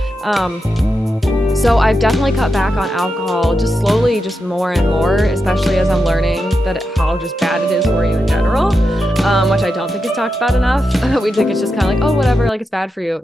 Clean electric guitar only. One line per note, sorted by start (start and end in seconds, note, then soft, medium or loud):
0.00 0.32 C5 medium
1.27 2.61 G4 medium
2.59 2.98 A4 medium
3.03 4.29 A#4 loud
4.79 5.48 A#4 medium
5.48 6.37 D5 medium
6.37 6.98 A#4 medium
6.98 7.41 C5 medium
7.42 7.82 D5 loud
7.87 8.29 E5 loud
8.30 8.81 C5 medium
8.81 9.01 B4 medium
9.01 9.61 D5 loud
9.62 10.06 E5 medium
10.07 11.35 E5 medium
11.84 12.49 G4 medium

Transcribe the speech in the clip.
Um, so I've definitely cut back on alcohol just slowly, just more and more, especially as I'm learning that how just bad it is for you in general, um, which I don't think is talked about enough. we think it's just kind of like, oh, whatever, like it's bad for you.